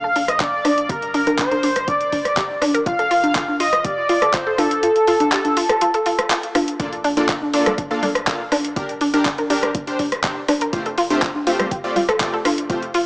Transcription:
Already playing: analog synth bass A#1, analog synth lead F5
0.04 synth arpeggio sound A4
0.16 synth arpeggio sound D4, open hi-hat
0.28 analog synth lead D#5, cross-stick, closed hi-hat
0.40 synth arpeggio sound D4, analog synth lead D5, kick, clap, closed hi-hat
0.65 synth arpeggio sound D4, cross-stick, open hi-hat, high conga
0.78 closed hi-hat
0.89 analog synth bass G1, synth arpeggio sound G4, analog synth lead A#4, kick, closed hi-hat
1.02 closed hi-hat
1.14 synth arpeggio sound D4, open hi-hat
1.27 synth arpeggio sound A#4, closed hi-hat, high conga
1.39 synth arpeggio sound D4, analog synth lead C5, kick, clap, closed hi-hat
1.51 synth arpeggio sound A#4, closed hi-hat, high conga
1.63 synth arpeggio sound D4, open hi-hat
1.76 cross-stick, closed hi-hat
1.88 synth arpeggio sound D4, analog synth lead D5, kick, closed hi-hat
2.01 closed hi-hat
2.12 synth arpeggio sound D4, kick, open hi-hat
2.25 cross-stick, closed hi-hat
2.37 synth arpeggio sound G4, kick, clap, closed hi-hat
2.62 synth arpeggio sound D4, cross-stick, open hi-hat, high conga
2.74 synth arpeggio sound A#4, closed hi-hat
2.86 analog synth bass F1, synth arpeggio sound F4, analog synth lead F5, kick, closed hi-hat
2.99 synth arpeggio sound A4, closed hi-hat
3.11 synth arpeggio sound F4, open hi-hat
3.23 closed hi-hat, high conga
3.35 synth arpeggio sound F4, kick, clap, closed hi-hat
3.48 high conga
3.60 synth arpeggio sound F4, analog synth lead D#5, open hi-hat
3.73 cross-stick, closed hi-hat
3.84 synth arpeggio sound G4, analog synth lead D5, kick, closed hi-hat
4.09 synth arpeggio sound F4, open hi-hat
4.22 synth arpeggio sound A4, cross-stick, closed hi-hat
4.34 synth arpeggio sound F4, analog synth lead C5, kick, clap, closed hi-hat
4.47 synth arpeggio sound A4
4.58 synth arpeggio sound F4, analog synth lead A4, cross-stick, open hi-hat, high conga
4.71 closed hi-hat
4.83 synth arpeggio sound F4, closed hi-hat
4.96 closed hi-hat
5.07 synth arpeggio sound F4, open hi-hat
5.20 closed hi-hat, high conga
5.32 synth arpeggio sound G4, clap, closed hi-hat
5.45 closed hi-hat, high conga
5.57 synth arpeggio sound F4, open hi-hat
5.69 synth arpeggio sound A4, cross-stick, closed hi-hat
5.81 synth arpeggio sound F4, closed hi-hat
5.94 synth arpeggio sound A4, closed hi-hat
6.06 synth arpeggio sound F4, open hi-hat
6.19 cross-stick, closed hi-hat
6.30 synth arpeggio sound F4, clap, closed hi-hat
6.43 closed hi-hat
6.55 synth arpeggio sound F4, cross-stick, open hi-hat, high conga
6.68 closed hi-hat
6.80 analog synth bass A#1, supersaw synth A#3 D4 F4 A4 D5, synth arpeggio sound D4, kick, closed hi-hat
6.93 closed hi-hat
7.04 synth arpeggio sound D4, open hi-hat
7.17 supersaw synth A#3 D4 F4 A4 D5, closed hi-hat, high conga
7.29 synth arpeggio sound F4, kick, clap, closed hi-hat
7.42 high conga
7.53 supersaw synth A#3 D4 F4 A4 D5, synth arpeggio sound D4, open hi-hat
7.66 synth arpeggio sound A4, cross-stick, closed hi-hat, low conga
7.78 synth arpeggio sound D4, kick, closed hi-hat
7.91 supersaw synth A#3 D4 F4 A4 F5, synth arpeggio sound A4
8.03 synth arpeggio sound D4, open hi-hat, low conga
8.15 cross-stick, closed hi-hat
8.27 supersaw synth A#3 D4 F4 A4 F5, synth arpeggio sound D4, kick, clap, closed hi-hat
8.52 synth arpeggio sound D4, cross-stick, open hi-hat, high conga
8.65 closed hi-hat
8.76 analog synth bass G1, supersaw synth D4 G4 A#4, synth arpeggio sound G4, kick, closed hi-hat
8.89 closed hi-hat
9.01 synth arpeggio sound D4, open hi-hat
9.14 supersaw synth D4 G4 A#4, synth arpeggio sound A#4, closed hi-hat, high conga
9.25 synth arpeggio sound D4, kick, clap, closed hi-hat
9.38 synth arpeggio sound A#4, closed hi-hat, high conga
9.50 supersaw synth D4 G4 A#4, synth arpeggio sound D4, open hi-hat
9.63 cross-stick, closed hi-hat
9.75 synth arpeggio sound D4, kick, closed hi-hat
9.87 supersaw synth D4 G4 C5, closed hi-hat
9.99 synth arpeggio sound D4, kick, open hi-hat
10.12 cross-stick, closed hi-hat
10.24 supersaw synth D4 G4 C5, synth arpeggio sound G4, kick, clap, closed hi-hat
10.48 synth arpeggio sound D4, cross-stick, open hi-hat, high conga
10.61 synth arpeggio sound A#4, closed hi-hat
10.73 analog synth bass F1, supersaw synth A3 C4 F4 G4 C5, synth arpeggio sound F4, kick, closed hi-hat
10.86 synth arpeggio sound A4, closed hi-hat
10.98 synth arpeggio sound F4, open hi-hat
11.10 supersaw synth A3 C4 F4 G4 C5, closed hi-hat, high conga
11.22 synth arpeggio sound F4, kick, clap, closed hi-hat
11.35 high conga
11.47 supersaw synth A3 C4 F4 G4 C5, synth arpeggio sound F4, open hi-hat
11.59 cross-stick, closed hi-hat, low conga
11.71 synth arpeggio sound G4, kick, closed hi-hat
11.84 supersaw synth A3 C4 F4 G4 D5
11.96 synth arpeggio sound F4, open hi-hat, low conga
12.09 synth arpeggio sound A4, cross-stick, closed hi-hat
12.20 supersaw synth A3 C4 F4 G4 D5, synth arpeggio sound F4, kick, clap, closed hi-hat
12.34 synth arpeggio sound A4
12.45 synth arpeggio sound F4, cross-stick, open hi-hat, high conga
12.58 closed hi-hat
12.70 analog synth bass F1, supersaw synth A3 C4 F4 G4 C5, synth arpeggio sound F4, kick, closed hi-hat
12.82 closed hi-hat
12.94 synth arpeggio sound F4, open hi-hat

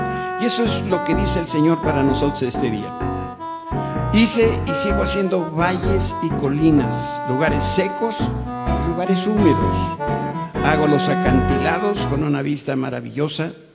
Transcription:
Already playing: upright bass C#2, upright piano C#2 C#3 F#3 A#3 F#4, bandoneon F#4
0.65 upright bass F#1, upright piano F#2 C#3 F#3 A#3 F#4, bandoneon C#4
0.90 bandoneon D4
1.12 upright piano B1 B2 D3 F#3 B3 F#4, upright bass B1
1.49 bandoneon E4
1.83 upright piano F#1 F#2 D3 F#3 B3 F#4, upright bass F#1, bandoneon D4
2.07 upright bass G1, upright piano G1 G2 D3 G3 B3 F#4
2.44 bandoneon B3
2.54 upright bass D2, upright piano D2 D3 G3 B3 F#4, bandoneon A3
2.78 bandoneon B3
3.00 upright bass F#1, upright piano F#2 C#3 F#3 B3 F#4
3.39 bandoneon E4
3.64 bandoneon E4
3.71 upright bass C#2, upright piano C#2 C#3 F#3 B3 F#4, bandoneon D#4
3.95 upright bass B1, upright piano B1 B2 D#3 F#3 B3 F#4
4.32 bandoneon C#4
4.42 upright bass F#1, upright piano F#1 F#2 D#3 F#3 B3 F#4, bandoneon B3
4.67 bandoneon C#4
4.89 upright piano C#2 C#3 F3 G#3 F4, upright bass C#2
5.24 bandoneon F4
5.38 bandoneon D#4
5.59 upright piano G#1 G#2 C#3 F3 G#3 F4, upright bass G#1, bandoneon C#4
5.72 bandoneon C4
5.83 upright bass F#1, upright piano F#2 C#3 F#3 A#3 F#4, bandoneon C#4
5.96 bandoneon D4
6.09 bandoneon E4
6.30 upright bass C#2, upright piano C#2 C#3 F#3 A#3 F#4, bandoneon F#4
6.44 bandoneon G4
6.56 upright bass G#1, upright piano G#1, bandoneon F#4
6.65 upright bass A1, upright piano A1
6.71 upright bass A#1, upright piano A#1
6.77 upright bass B1, upright piano B1 B2 D3 A3 B3 F#4, bandoneon D4
7.48 upright piano F#1 F#2 D3 A3 B3 F#4, upright bass F#1
8.19 upright piano B1 B2 D3 A3 B3 F#4, upright bass B1, cello A2, bandoneon A3
8.44 cello B2, bandoneon B3
8.66 upright bass C#2, upright piano C#2 C#3 G#3 B3 E4, string section B3 C#4 E4
9.03 cello F#3, bandoneon F#4
9.37 upright piano G#1 G#2 C#3 G#3 B3 E4, upright bass G#1, cello E3, string section B3 C#4 E4, bandoneon E4
9.60 upright bass F#1, upright piano F#2 C#3 F#3 A#3 F#4, string section A#3 C#4 F#4
9.98 cello D3, bandoneon D4
10.07 upright bass C#2, upright piano C#2 C#3 F#3 A#3 F#4, string section A#3 C#4 F#4
10.33 cello E3, bandoneon E4
10.54 upright bass F#1, upright piano F#2 D#3 F#3 A3 B3 F#4, cello F#3, string section A3 B3 D#4, bandoneon F#4
11.25 upright bass F#1, upright piano F#2 D#3 F#3 A3 B3 F#4, string section A3 B3 D#4
11.48 upright bass E2, upright piano E2 E3 G#3 B3 G#4, string section G#3 B3 E4
11.96 upright bass B1, upright piano B1 B2 E3 G#3 B3 G#4, cello B2, string section G#3 B3 E4, bandoneon B3

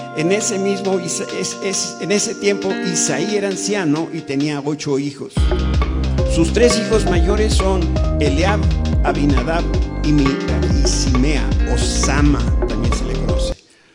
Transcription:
Already playing: ambient pad C3 A#3 C4 A#4 D5, synth texture F4 F5
0.40 closed hi-hat
0.85 closed hi-hat
0.92 closed hi-hat
1.29 closed hi-hat
1.51 closed hi-hat
1.73 closed hi-hat
1.82 ambient pad D4
1.88 ambient pad G4
2.18 closed hi-hat
2.62 closed hi-hat
2.70 clean electric guitar A#3, closed hi-hat
3.07 closed hi-hat
3.29 closed hi-hat
3.51 closed hi-hat
3.96 closed hi-hat
4.18 closed hi-hat
4.40 closed hi-hat
5.37 detuned saw bass C2, ambient pad C3, clean electric guitar D#3, synth texture C4 C5, kick, crash
5.51 ambient pad C4, low woodblock
5.59 open hi-hat
5.74 kick, closed hi-hat
5.82 ambient pad D#4, cross-stick
6.04 open hi-hat
6.18 fm electric piano C5, kick, closed hi-hat, low woodblock
6.26 closed hi-hat
6.48 open hi-hat
6.62 fm electric piano D#5, closed hi-hat
6.70 clean electric guitar G3, cross-stick
6.85 closed hi-hat
6.92 detuned saw bass G1, open hi-hat
7.06 fm electric piano F5, closed hi-hat, low woodblock
7.15 detuned saw bass C2, kick
7.30 low woodblock
7.37 open hi-hat
7.52 kick, closed hi-hat
7.60 cross-stick, open hi-hat
7.82 open hi-hat
7.96 fm electric piano D#5, kick, closed hi-hat
8.04 detuned saw bass D#2, fm electric piano D#5, closed hi-hat
8.26 kick, open hi-hat, low woodblock
8.41 closed hi-hat
8.49 cross-stick
8.63 kick, closed hi-hat
8.71 open hi-hat
8.85 closed hi-hat
8.93 detuned saw bass G1, ambient pad D4, kick
9.03 ambient pad G4
9.07 low woodblock
9.15 open hi-hat
9.29 kick, closed hi-hat
9.37 cross-stick
9.59 open hi-hat
9.74 kick, closed hi-hat, low woodblock
9.82 closed hi-hat
10.04 open hi-hat
10.18 closed hi-hat
10.26 clean electric guitar F3 G3, cross-stick
10.40 closed hi-hat
10.48 detuned saw bass D2, open hi-hat
10.63 closed hi-hat, low woodblock
10.70 detuned saw bass G1, kick
10.85 low woodblock
10.92 open hi-hat
11.07 kick, closed hi-hat
11.15 cross-stick, open hi-hat
11.37 open hi-hat
11.51 kick, closed hi-hat
11.59 detuned saw bass A#1, clean electric guitar A#3, closed hi-hat
11.81 kick, open hi-hat, low woodblock
11.95 closed hi-hat
12.03 cross-stick
12.18 kick, closed hi-hat
12.25 open hi-hat
12.40 closed hi-hat
12.48 detuned saw bass D#1, ambient pad D#3, kick
12.62 low woodblock
12.68 ambient pad D#4, open hi-hat
12.74 ambient pad F4
12.84 kick, closed hi-hat
12.92 cross-stick
13.10 ambient pad D#5
13.14 open hi-hat
13.28 fm electric piano C5, kick, closed hi-hat, low woodblock
13.37 closed hi-hat

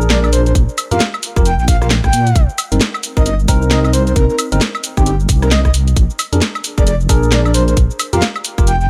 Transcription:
Already playing: wobble bass A#1, tine electric piano D4 G#4 A#4
0.01 shaker
0.10 soft synth lead D5, snare, closed hi-hat, shaker
0.24 soft synth lead D5, high woodblock, shaker
0.33 soft synth lead C5, open hi-hat, shaker
0.46 soft synth lead C5, closed hi-hat, shaker
0.55 wobble bass A#1, kick, closed hi-hat, shaker
0.69 shaker
0.78 open hi-hat, high woodblock, shaker
0.91 wobble bass F2, tine electric piano F4 G4 A#4, soft synth lead F5, closed hi-hat, shaker
1.00 snare, closed hi-hat, shaker
1.14 high woodblock, shaker
1.23 open hi-hat, shaker
1.36 wobble bass F1, tine electric piano F4 G4 A#4, kick, cross-stick, shaker
1.45 soft synth lead G5, closed hi-hat, shaker
1.59 wobble bass A#1, soft synth lead G5, shaker
1.68 soft synth lead F5, kick, open hi-hat, shaker
1.82 tine electric piano F4 G4 A#4, soft synth lead F5, cross-stick, shaker
1.91 snare, closed hi-hat, shaker
2.04 wobble bass A#1, soft synth lead G5, kick, cross-stick, shaker
2.13 wobble bass A#2, open hi-hat, shaker
2.27 closed hi-hat, shaker
2.36 wobble bass C2, kick, closed hi-hat, shaker
2.49 shaker
2.58 open hi-hat, high woodblock, shaker
2.72 wobble bass G1, tine electric piano C4 D#4 A#4, closed hi-hat, shaker
2.81 snare, closed hi-hat, shaker
2.94 high woodblock, shaker
3.03 open hi-hat, shaker
3.17 wobble bass G1, tine electric piano C4 D#4 A#4, soft synth lead D#5, kick, shaker
3.26 soft synth lead D#5, closed hi-hat, shaker
3.39 shaker
3.48 wobble bass C2, tine electric piano C4 D#4 A#4, kick, open hi-hat, shaker
3.62 shaker
3.71 soft synth lead D#5, snare, closed hi-hat, shaker
3.84 soft synth lead D#5, high woodblock, shaker
3.93 soft synth lead C5, open hi-hat, shaker
4.07 soft synth lead C5, closed hi-hat, shaker
4.16 wobble bass C2, soft synth lead A#4, kick, closed hi-hat, shaker
4.29 soft synth lead A#4, shaker
4.39 open hi-hat, high woodblock, shaker
4.52 wobble bass G1, tine electric piano C4 D#4 A#4, closed hi-hat, shaker
4.61 snare, closed hi-hat, shaker
4.75 high woodblock, shaker
4.84 open hi-hat, shaker
4.97 wobble bass G1, tine electric piano C4 D#4 G4, soft synth lead G4, kick, cross-stick, shaker
5.06 soft synth lead G4, closed hi-hat, shaker
5.20 shaker
5.29 wobble bass C2, kick, open hi-hat, shaker
5.42 tine electric piano C4 D#4 A#4, soft synth lead A#4, cross-stick, shaker
5.51 soft synth lead D#5, snare, closed hi-hat, shaker
5.65 soft synth lead D#5, kick, cross-stick, shaker
5.74 open hi-hat, shaker
5.88 closed hi-hat, shaker
5.96 wobble bass A#1, kick, closed hi-hat, shaker
6.10 shaker
6.19 open hi-hat, high woodblock, shaker
6.33 wobble bass F2, tine electric piano D4 G#4 A#4, closed hi-hat, shaker
6.42 snare, closed hi-hat, shaker
6.55 high woodblock, shaker
6.64 open hi-hat, shaker
6.78 wobble bass F1, tine electric piano D4 G#4 A#4, soft synth lead D5, kick, shaker
6.87 soft synth lead D5, closed hi-hat, shaker
7.00 shaker
7.09 wobble bass A#1, tine electric piano D4 G#4 A#4, kick, open hi-hat, shaker
7.23 shaker
7.32 soft synth lead D5, snare, closed hi-hat, shaker
7.45 soft synth lead D5, high woodblock, shaker
7.54 soft synth lead C5, open hi-hat, shaker
7.68 soft synth lead C5, closed hi-hat, shaker
7.77 wobble bass A#1, kick, closed hi-hat, shaker
7.90 shaker
7.99 open hi-hat, high woodblock, shaker
8.13 wobble bass F2, tine electric piano F4 G4 A#4, soft synth lead F5, closed hi-hat, shaker
8.22 snare, closed hi-hat, shaker
8.36 high woodblock, shaker
8.45 open hi-hat, shaker
8.58 wobble bass F1, tine electric piano F4 G4 A#4, kick, cross-stick, shaker
8.67 soft synth lead G5, closed hi-hat, shaker
8.81 soft synth lead G5, shaker

